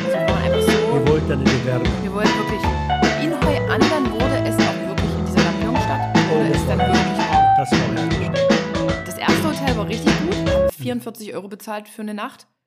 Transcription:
Already playing: A2 E3 G3 C#4 E4 C5
0.13 C#4 E4 E5, muted upright bass stroke
0.28 E1 E2 C5, kick, open hi-hat
0.54 A4
0.67 E3 G3 C#4 E4 A4, snare, open hi-hat
0.91 C#4 E4, muted upright bass stroke
1.06 E1 E2, kick, open hi-hat
1.45 D3 G#3 B3 E4, snare, open hi-hat
1.70 B3 E4, muted upright bass stroke
1.85 B1 B2, kick, open hi-hat
2.24 D3 G#3 B3 E4 B5, snare, open hi-hat
2.49 B3 E4, muted upright bass stroke, kick
2.63 D2 D3 A5, kick, open hi-hat
2.90 F#5
3.02 D3 A3 C4 F#4 E5, snare, open hi-hat
3.27 C4 F#4 D5, muted upright bass stroke
3.41 A1 F#2 B4, kick, open hi-hat
3.67 A4
3.80 B2 F#4, snare, open hi-hat
4.05 E4, muted upright bass stroke, kick
4.20 A1 A2 E4, kick, open hi-hat
4.58 E3 G3 C#4 E4, snare, open hi-hat
4.84 C#4 E4, muted upright bass stroke
4.97 E1 E2, kick, open hi-hat
5.37 E3 G3 C#4 E4, snare, open hi-hat
5.61 C#4 E4, muted upright bass stroke, kick
5.75 A1 A2 A5, kick, open hi-hat
5.99 F#5
6.14 E3 G3 C#4 E4 A5, snare, open hi-hat
6.38 C#4 E4, muted upright bass stroke
6.53 E1 E2, kick, open hi-hat
6.79 F#5
6.92 E3 G3 C#4 E4, snare, open hi-hat
7.16 C#4 E4 A5, muted upright bass stroke, snare
7.32 A1 A2 G5, kick, closed hi-hat
7.57 F#5, muted upright bass stroke
7.71 F#1 E3 G3 C#4 E4 E5, snare, closed hi-hat
7.96 C#4 E4 F#5, muted upright bass stroke, closed hi-hat
8.09 G1 E2 E5, kick, closed hi-hat
8.34 C#5, muted upright bass stroke, closed hi-hat
8.48 G#1 E3 G3 C#4 E4 B4, snare, closed hi-hat
8.74 C#4 E4 C#5, kick, closed hi-hat
8.88 A1 A2 E5, kick, closed hi-hat
9.14 muted upright bass stroke
9.28 G1 E3 G3 C#4 E4, snare, closed hi-hat
9.52 C#4 E4, muted upright bass stroke, closed hi-hat
9.67 A1 E2, kick, closed hi-hat
9.92 muted upright bass stroke, closed hi-hat
10.06 B1 E3 G3 C#4 E4, snare, closed hi-hat
10.31 C#4 E4, muted upright bass stroke, kick, closed hi-hat
10.46 C#2 A2 C#5, kick, closed hi-hat

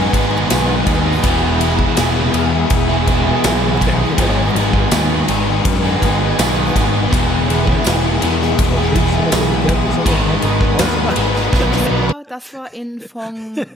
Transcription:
Already playing: G#2 D#3 G#3 B3 D#4 G#4 B4 F#5 G#5 D#6
0.13 G#1 G#3 B3 D#4 G#4, kick, ride
0.31 G#3 B3 D#4 G#4
0.48 B1 G#2 D#3 G#3 B3 D#4 G#4, snare, ride, tambourine
0.67 G#3 B3 D#4 G#4
0.86 D#2 G#3 B3 D#4 G#4, kick, ride
1.05 G#3 B3 D#4 G#4
1.23 E1 E2 B2 E3 G#3 B3 E4 G#4 E5, kick, ride
1.60 G#3 B3 E4 G#4, ride
1.77 G#3 B3 E4 G#4, kick
1.97 E1 E2 E3 G#3 B3 E4 G#4, snare, ride, tambourine
2.14 G#3 B3 E4 G#4
2.33 E2 B2 E3 G#3 B3 E4 G#4, muted overdriven electric guitar stroke, ride
2.37 E2
2.52 G#3 B3 E4 G#4
2.70 E1, kick, ride
2.89 G#3 B3 E4 G#4
3.07 G#3 B3 E4 G#4, kick, ride
3.26 G#3 B3 E4 G#4
3.44 B1 E2 E3 G#3 B3 E4 G#4, snare, ride, tambourine
3.62 G#3 B3 E4 G#4
3.81 G#3 B3 E4 G#4, kick, ride
4.01 G#3 B3 E4 G#4
4.18 G#1 G#2 D#3 G#3 B3 D#4 G#4 B4 F#5 G#5, kick, ride
4.55 G#1 G#3 B3 D#4, ride
4.59 G#4
4.73 G#3 B3 D#4 G#4, kick
4.91 D#2 G#2 D#3 G#3, snare, ride, tambourine
4.95 B3 D#4 G#4
5.11 G#3 B3 D#4 G#4
5.28 G#1 G#2 D#3 G#3 B3 D#4 G#4, muted overdriven electric guitar stroke, ride
5.48 G#3 B3 D#4 G#4
5.65 F#2, kick, ride
5.84 G#3 B3 D#4 G#4
6.02 G#1 G#3 B3 D#4 G#4, kick, ride
6.21 G#3 B3 D#4 G#4
6.39 B1 G#2 D#3 G#3 B3 D#4 G#4, snare, ride, tambourine
6.56 G#3 B3 D#4 G#4
6.75 G#1 G#3 B3 D#4 G#4, kick, ride
6.93 G#3 B3 D#4 G#4
7.10 E1 E2 B2 E3 G#3 B3 G#4 E5 D#6, kick
7.14 E4 G#4, ride
7.50 G#3 B3 E4 G#4, ride
7.66 G#3 B3 E4 G#4, kick
7.84 E1 E2 E3 G#3 B3 E4 G#4, snare, ride, tambourine
8.04 G#3 B3 E4 G#4
8.20 E2 B2 E3 G#3 B3 E4, muted overdriven electric guitar stroke, ride
8.25 E2 G#4
8.42 G#3 B3 E4 G#4, snare
8.59 E1, kick, ride
8.78 G#3 B3 E4 G#4
8.96 G#3 B3 E4 G#4, kick, ride
9.13 G#3 B3 E4 G#4
9.31 B1 E2 E3 G#3 B3 E4 G#4, snare, ride, tambourine
9.49 G#3 B3 E4 G#4
9.67 G#3 B3 E4 G#4, kick, ride
9.87 G#3 B3 E4 G#4
10.05 G#1 G#2 D#3 G#3 B3 D#4 B4 F#5 G#5, kick, ride
10.41 G#1 G#3 B3 D#4 B4, ride
10.60 G#3 B3 D#4 B4, kick
10.77 D#2 G#2 D#3 G#3 B3 D#4 B4, snare, ride, tambourine
10.97 G#3 B3 D#4 B4
11.14 G#1 G#3 B3 D#4 B4, muted overdriven electric guitar stroke, ride
11.19 G#2 D#3
11.33 G#3 B3 D#4 B4, snare
11.51 B1 B2 D#3 F#3 B3 D#4 B4 A#5, kick, snare
11.70 F#3 B3 D#4 B4, snare
11.90 B1 F#3 B3 D#4 B4
12.08 B3 D#4 B4, high tom

